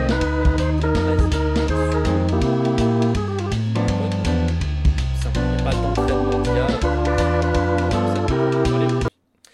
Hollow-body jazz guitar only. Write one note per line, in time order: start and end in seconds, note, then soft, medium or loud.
2.05 2.26 D#3 soft
2.05 2.27 G#3 medium
2.05 2.27 C4 medium
3.75 4.22 F3 medium
3.75 4.23 B3 medium
3.75 4.23 D4 medium
4.26 4.47 F3 medium
4.26 4.47 B3 medium
4.26 4.47 D4 medium
5.35 5.91 F3 medium
5.35 5.91 B3 medium
5.35 5.91 D4 medium
7.92 8.13 F3 medium
7.92 8.13 B3 medium
7.92 8.13 D4 medium